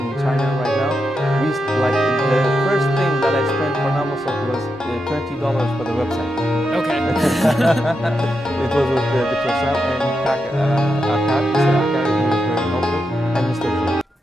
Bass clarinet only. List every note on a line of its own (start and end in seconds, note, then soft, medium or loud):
0.13 0.59 C#3 loud
0.66 1.11 G#2 medium
1.18 1.40 C#3 loud
1.67 2.13 G#2 loud
2.19 2.65 C#3 medium
2.71 3.17 C#3 loud
3.23 3.69 G#2 medium
3.75 3.98 C#3 medium
4.28 4.74 G#2 medium
4.80 5.27 F2 medium
5.33 5.79 A#2 loud
5.85 6.31 F2 medium
6.38 6.61 A#2 medium
6.91 7.36 F2 loud
7.42 7.88 A#2 medium
7.93 8.40 A#2 loud
8.45 8.91 F2 loud
8.97 9.20 A#2 loud
9.49 9.94 F2 medium
10.00 10.46 C3 loud
10.51 10.97 C#3 loud
11.02 11.48 G#2 loud
11.53 11.77 C#3 loud
12.05 12.51 G#2 loud
12.57 13.03 F2 loud
13.09 13.55 A#2 loud
13.62 14.01 F2 loud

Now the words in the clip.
in China right now. We st- like the first thing that I spent for Namasok was uh, twenty dollars for the website. okay. it was with uh, Dr. Sam and Kak uh, Akar, Mr. Akar. He Mhm. was very helpful, and Mr. Jiar.